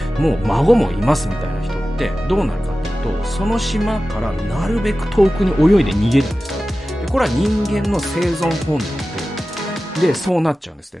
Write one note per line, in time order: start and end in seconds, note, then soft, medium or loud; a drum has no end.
0.00 2.83 D#1 medium
0.00 0.80 D#3 medium
0.00 2.82 D#3 medium
0.00 0.80 D#4 medium
0.00 2.82 D#4 medium
0.00 0.81 F#4 medium
0.00 0.81 A#4 medium
0.00 2.82 A#4 medium
0.00 0.82 C#5 medium
0.00 2.82 C#5 medium
0.00 2.82 F#5 medium
0.15 0.40 C#5 medium
0.45 0.68 A#4 medium
0.73 0.97 A#4 medium
0.81 1.28 D#3 medium
0.81 1.28 D#4 medium
0.81 1.29 F#4 medium
0.81 1.29 A#4 medium
0.85 1.30 C#5 medium
1.02 1.26 D#5 medium
1.29 2.33 D#3 medium
1.29 2.34 D#4 medium
1.29 2.34 F#4 medium
1.29 2.35 A#4 medium
1.29 1.63 D#5 medium
1.33 2.35 C#5 medium
1.69 1.93 A#4 medium
1.98 2.14 D#5 medium
2.17 2.41 D#5 medium
2.35 2.81 D#3 medium
2.35 2.82 D#4 medium
2.35 2.82 F#4 medium
2.35 2.83 A#4 medium
2.39 2.83 C#5 loud
2.83 5.91 E1 medium
2.83 3.87 E3 medium
2.83 5.90 E3 medium
2.83 3.88 B3 medium
2.83 5.90 E4 medium
2.83 3.88 F#4 medium
2.83 5.90 G#4 medium
2.83 3.89 G#4 medium
2.83 3.17 C#5 medium
2.83 5.90 C#5 medium
2.83 3.89 C#5 medium
2.83 5.90 F#5 medium
2.83 riser medium
3.23 3.47 B4 medium
3.52 3.76 B4 medium
3.81 4.05 G#4 medium
3.89 4.35 E3 medium
3.89 4.36 B3 medium
3.89 4.36 F#4 medium
3.89 4.37 G#4 medium
3.93 4.37 C#5 loud
4.10 4.34 C#5 medium
4.37 5.32 E3 medium
4.37 5.32 B3 medium
4.37 5.33 F#4 medium
4.37 5.33 G#4 medium
4.37 4.71 C#5 medium
4.37 5.34 C#5 medium
4.77 5.01 B4 medium
5.06 5.22 B4 medium
5.25 5.49 D#5 medium
5.34 5.41 E3 medium
5.34 5.42 B3 medium
5.34 5.42 F#4 medium
5.34 5.42 G#4 medium
5.34 5.42 C#5 loud
5.42 5.89 E3 medium
5.42 5.90 B3 medium
5.42 5.90 F#4 medium
5.42 5.91 G#4 medium
5.42 5.91 F#5 loud
5.90 6.48 C#2 medium
5.90 6.95 C#3 medium
5.90 6.95 C#4 medium
5.90 6.48 C#4 medium
5.90 6.96 E4 medium
5.90 6.48 G#4 medium
5.90 6.25 B4 medium
5.90 6.48 B4 medium
5.90 6.48 D#5 medium
5.90 kick loud
5.90 snare soft
5.90 closed hi-hat medium
5.90 riser medium
5.94 6.97 B4 medium
6.12 closed hi-hat medium
6.21 snare soft
6.30 6.55 A#4 medium
6.30 kick loud
6.30 closed hi-hat medium
6.41 closed hi-hat soft
6.45 closed hi-hat medium
6.50 7.44 C#2 medium
6.50 7.44 C#4 medium
6.50 7.44 G#4 medium
6.50 7.44 B4 medium
6.50 7.44 D#5 medium
6.50 7.44 E5 loud
6.50 snare soft
6.50 closed hi-hat medium
6.59 6.84 G#4 loud
6.69 kick loud
6.69 snare soft
6.69 closed hi-hat medium
6.88 7.12 F#4 medium
6.88 closed hi-hat medium
6.96 7.43 C#3 medium
6.96 7.43 C#4 medium
6.96 7.44 E4 medium
6.96 7.45 B4 loud
7.08 kick medium
7.08 closed hi-hat medium
7.17 7.41 B4 medium
7.27 snare medium
7.27 closed hi-hat medium
7.44 8.02 C#2 loud
7.44 8.49 C#3 medium
7.44 8.49 C#4 medium
7.44 8.02 C#4 medium
7.44 8.50 E4 medium
7.44 8.02 G#4 medium
7.44 7.78 B4 medium
7.44 8.02 B4 medium
7.44 8.02 D#5 medium
7.44 8.02 E5 medium
7.44 kick medium
7.44 snare medium
7.44 closed hi-hat medium
7.48 8.51 B4 medium
7.65 closed hi-hat medium
7.84 8.09 G#4 medium
7.84 kick loud
7.84 closed hi-hat medium
7.94 closed hi-hat soft
7.99 closed hi-hat medium
8.04 8.12 C#2 medium
8.04 8.14 C#4 medium
8.04 8.14 G#4 medium
8.04 8.14 B4 medium
8.04 8.14 D#5 medium
8.04 8.14 E5 loud
8.04 snare medium
8.04 closed hi-hat medium
8.13 8.29 B4 medium
8.23 kick loud
8.23 snare medium
8.23 closed hi-hat medium
8.33 8.57 C#5 loud
8.42 9.01 C#2 medium
8.42 8.98 C#4 medium
8.42 8.98 G#4 medium
8.42 8.98 B4 medium
8.42 8.98 D#5 medium
8.42 8.98 E5 medium
8.42 closed hi-hat medium
8.50 8.97 C#3 medium
8.50 8.97 C#4 medium
8.50 8.98 E4 medium
8.50 snare medium
8.54 8.99 B4 loud
8.62 kick medium
8.62 closed hi-hat medium
8.81 snare medium
8.81 closed hi-hat medium
8.98 9.56 G#1 loud
8.98 10.03 G#3 medium
8.98 9.56 G#3 medium
8.98 10.03 D#4 medium
8.98 10.04 F#4 medium
8.98 9.56 G#4 medium
8.98 9.56 A#4 medium
8.98 9.56 B4 medium
8.98 9.32 F#5 loud
8.98 9.56 F#5 loud
8.98 10.04 A#5 medium
8.98 kick loud
8.98 snare medium
8.98 closed hi-hat medium
9.02 10.05 B3 loud
9.19 snare medium
9.19 closed hi-hat medium
9.38 9.63 D#5 medium
9.38 kick loud
9.38 snare medium
9.38 closed hi-hat medium
9.48 closed hi-hat soft
9.53 closed hi-hat medium
9.58 10.29 G#1 loud
9.58 10.29 G#3 medium
9.58 10.29 G#4 medium
9.58 10.29 A#4 medium
9.58 10.29 B4 medium
9.58 10.29 G#5 loud
9.58 snare medium
9.58 closed hi-hat medium
9.67 9.91 D#5 medium
9.77 kick loud
9.77 snare medium
9.77 closed hi-hat medium
9.96 10.20 C#5 loud
9.96 snare medium
9.96 closed hi-hat medium
10.04 10.29 G#3 medium
10.04 10.29 D#4 medium
10.04 10.29 F#4 medium
10.04 10.29 A#5 medium
10.08 10.29 B3 loud
10.15 kick loud
10.15 snare medium
10.15 closed hi-hat medium
10.25 10.29 F#5 loud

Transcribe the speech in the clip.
もう孫もいますみたいな人って、どうなるかっていうと、その島からなるべく遠くに泳いで逃げるんですって。で、これは人間の生存本能で、で、そうなっちゃうんですね。